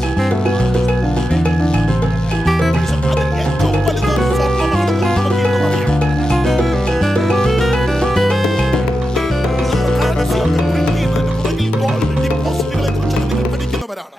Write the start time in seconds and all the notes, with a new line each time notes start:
Already playing: C2
0.02 E3 E4 G4, cowbell, low agogo, short guiro, claves
0.16 G2 C4, low agogo, short guiro
0.31 B2 A3 B3 B4, cowbell, long guiro
0.45 B2 B3 B4, low agogo, claves
0.59 B1, cowbell, low timbale, short guiro
0.74 B2 B3 B4, cowbell, short guiro
0.88 cowbell, low agogo, long guiro, claves
1.02 D3 D4 F4
1.16 B2 B3 B4, cowbell, low agogo, short guiro
1.30 E2 D3 D4 E4, cowbell, short guiro
1.45 cowbell, low agogo, long guiro, claves
1.59 D3 D4 E4
1.73 A1, cowbell, low agogo, short guiro, claves
1.88 C3 C4 C5, short guiro
2.02 C3 C4 C5, cowbell, low agogo, long guiro
2.30 E3 E4 G4, cowbell, low agogo, short guiro, claves
2.45 E2 G4, low agogo, short guiro
2.59 C3 C4 E4 C5, cowbell, long guiro
2.74 C3 C4 C5, low agogo, claves
2.88 D2, cowbell, short guiro
3.02 C3 C4 C5, cowbell, short guiro
3.17 cowbell, low agogo, long guiro, claves
3.31 F3 F4 A4
3.45 C3 C4 C5, cowbell, high timbale, low agogo, short guiro
3.59 G1 D#3 D#4 F4, cowbell, high timbale, short guiro
3.74 cowbell, high timbale, low agogo, long guiro, claves
3.88 D#3 D#4 F4, high bongo
3.97 high bongo
4.01 C2 G#4, cowbell, low timbale, low agogo, short guiro, claves
4.07 low bongo
4.16 B2 B3 F#4 B4, low bongo, low timbale, short guiro
4.30 B2 B3 G4 B4, cowbell, low agogo, long guiro
4.59 E3 E4 G4, cowbell, low agogo, short guiro, claves
4.73 G2 F4, low agogo, short guiro
4.87 B2 B3 E4 B4, cowbell, long guiro
5.01 B2 B3 F4 B4, low agogo, claves
5.16 G2 G4, cowbell, short guiro
5.30 B2 B3 B4, cowbell, short guiro
5.45 cowbell, low agogo, long guiro, claves
5.59 D3 D4 F4
5.73 B2 B3 B4, cowbell, low agogo, short guiro
5.87 D2 D3 D4 F4, cowbell, short guiro
6.01 cowbell, low agogo, long guiro, claves
6.16 D3 D4 F4
6.30 C2 F4, cowbell, low agogo, short guiro, claves
6.44 B2 B3 D#4 B4, short guiro
6.58 B2 B3 E4 B4, cowbell, low agogo, long guiro
6.74 G3
6.87 E3 B3 E4 G4, cowbell, low agogo, short guiro, claves
7.01 G2 D4, low agogo, short guiro
7.15 B2 B3 E4 B4, cowbell, long guiro
7.29 B2 B3 G4 B4, low agogo, claves
7.44 C2 A4, cowbell, low timbale, short guiro
7.58 B2 B3 A#4 B4, cowbell, short guiro
7.73 B4, cowbell, low agogo, long guiro, claves
7.87 E3 D4 E4 G4
8.01 B2 B3 G4 B4, cowbell, low agogo, short guiro
8.15 G2 E3 E4 G4 B4, cowbell, short guiro
8.29 C5, cowbell, low agogo, long guiro, claves
8.44 E3 E4 G4, high bongo
8.58 C2, cowbell, low agogo, short guiro, claves
8.73 B2 B3 B4, low bongo, short guiro
8.87 B2 B3 B4, high bongo, long guiro
9.02 high timbale
9.15 E3 G3 E4 G4, high bongo, high timbale, short guiro, claves
9.29 C2 F3 D4, short guiro
9.44 B2 E3 B3 C4 B4, high bongo, high timbale, long guiro
9.59 B2 B3 B4, high timbale, claves
9.72 B1 D3 B3, high bongo, low bongo, low timbale, short guiro
9.88 B2 B3 B4, high timbale, short guiro
10.01 D3 B3, high bongo, high timbale, long guiro, claves
10.15 D3 B3 D4 F4, high bongo
10.26 B2 G#3
10.30 B2 D3 A3 B3 B4, high bongo, high timbale, short guiro
10.44 E2 D3 B3 D4 E4, high bongo, high timbale, short guiro
10.58 F3 D4, high bongo, high timbale, long guiro, claves
10.73 D3 D4 E4, high bongo
10.87 A1, high bongo, low bongo, high timbale, low timbale, short guiro, claves
11.02 C3 C4 C5, short guiro
11.16 C3 C4 C5, high bongo, long guiro
11.31 high timbale
11.44 E3 E4 G4, high bongo, high timbale, short guiro, claves
11.59 A2, short guiro
11.73 C3 C4 C5, high bongo, high timbale, long guiro
11.88 C3 C4 C5, high timbale, claves
12.02 D2, high bongo, low bongo, short guiro
12.16 C3 C4 C5, high timbale, short guiro
12.30 high bongo, high timbale, long guiro, claves
12.45 F3 F4 A4, high bongo, high timbale
12.59 C3 C4 C5, high bongo, short guiro
12.74 G1 D#3 D#4 F4, high bongo, low timbale, short guiro
12.88 high bongo, low timbale, long guiro, claves
13.02 D#3 D#4 F4, high bongo, low timbale
13.16 C2, high bongo, low bongo, low timbale, short guiro, claves
13.31 B2 B3 B4, low timbale, short guiro
13.45 B2 B3 B4, high bongo, long guiro
13.60 high timbale
13.73 E3 E4 G4, high bongo, high timbale, short guiro, claves